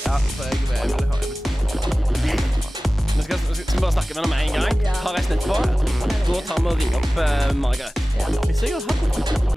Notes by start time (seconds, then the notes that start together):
0.06 G#1, kick, closed hi-hat, crash, impact, shaker
0.19 closed hi-hat
0.28 closed hi-hat, open hi-hat, shaker
0.42 closed hi-hat, shaker
0.52 kick, snare, closed hi-hat, shaker
0.65 snare, closed hi-hat, shaker
0.75 G#1, closed hi-hat, open hi-hat, shaker
0.89 G#4, closed hi-hat, shaker
0.99 G#4, kick, closed hi-hat, shaker
1.12 snare, closed hi-hat
1.22 G#4, closed hi-hat, open hi-hat, shaker
1.35 closed hi-hat, shaker
1.45 G#1, kick, snare, closed hi-hat, shaker
1.59 closed hi-hat, shaker
1.69 closed hi-hat, open hi-hat, shaker
1.82 G#1, snare, closed hi-hat, shaker
1.92 kick, closed hi-hat, shaker
2.05 closed hi-hat, shaker
2.15 B1, snare, closed hi-hat, open hi-hat, shaker
2.28 G#1, closed hi-hat, shaker
2.38 kick, snare, closed hi-hat, shaker
2.52 snare, closed hi-hat, shaker
2.61 closed hi-hat, open hi-hat, shaker
2.75 snare, closed hi-hat, shaker
2.85 G#1, kick, closed hi-hat, shaker
2.98 kick, closed hi-hat, shaker
3.08 snare, closed hi-hat, open hi-hat, shaker
3.22 closed hi-hat, shaker
3.31 kick, snare, closed hi-hat, shaker
3.45 closed hi-hat, shaker
3.54 closed hi-hat, open hi-hat, shaker
3.68 G#1, snare, closed hi-hat, shaker
3.78 G#1, kick, closed hi-hat, shaker
3.91 closed hi-hat
4.01 closed hi-hat, open hi-hat, shaker
4.15 closed hi-hat, shaker
4.24 kick, snare, closed hi-hat, shaker
4.37 snare, closed hi-hat, shaker
4.48 G#1, closed hi-hat, open hi-hat, shaker
4.61 G#4, closed hi-hat, shaker
4.70 G#4, kick, closed hi-hat, shaker
4.84 snare, closed hi-hat
4.94 closed hi-hat, open hi-hat, shaker
5.07 closed hi-hat, shaker
5.17 G#1, kick, snare, closed hi-hat, shaker
5.31 G#4, closed hi-hat, shaker
5.41 closed hi-hat, open hi-hat, shaker
5.54 G#1, snare, closed hi-hat, shaker
5.64 F#4, kick, closed hi-hat, shaker
5.77 closed hi-hat, shaker
5.87 B1, snare, closed hi-hat, open hi-hat, shaker
6.01 G#1, closed hi-hat, shaker
6.10 kick, snare, closed hi-hat, shaker
6.24 snare, closed hi-hat, shaker
6.33 closed hi-hat, open hi-hat, shaker
6.47 snare, closed hi-hat, shaker
6.57 G#1, kick, closed hi-hat, shaker
6.70 kick, closed hi-hat, shaker
6.79 B1, snare, closed hi-hat, open hi-hat, shaker
6.94 closed hi-hat, shaker
7.03 kick, snare, closed hi-hat, shaker
7.17 G#1, closed hi-hat, shaker
7.26 closed hi-hat, open hi-hat, shaker
7.40 snare, closed hi-hat, shaker
7.50 G#1, kick, closed hi-hat, shaker
7.63 closed hi-hat
7.73 closed hi-hat, open hi-hat, shaker
7.87 closed hi-hat, shaker
7.96 kick, snare, closed hi-hat, shaker
8.10 snare, closed hi-hat, shaker
8.19 G#1, closed hi-hat, open hi-hat, shaker
8.33 G#4, closed hi-hat, shaker
8.43 G#4, kick, closed hi-hat, shaker
8.56 snare, closed hi-hat
8.66 G#4, closed hi-hat, open hi-hat, shaker
8.79 closed hi-hat, shaker
8.89 G#1, kick, snare, closed hi-hat, shaker
9.03 closed hi-hat, shaker
9.12 closed hi-hat, open hi-hat, shaker
9.26 G#1, snare, closed hi-hat, shaker
9.36 kick, closed hi-hat, shaker
9.49 closed hi-hat, shaker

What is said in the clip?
ja, for jeg, jeg, vil høre, jeg vil snakke med henne, faktisk. Yeah. med. Men skal, skal skal vi bare snakke med henne med en gang? Ja. Ta resten etterpå? Jeg tror det. Da tar vi og ringer opp uh, Margaret. Ja. Hvis jeg hadde hatt en kompis på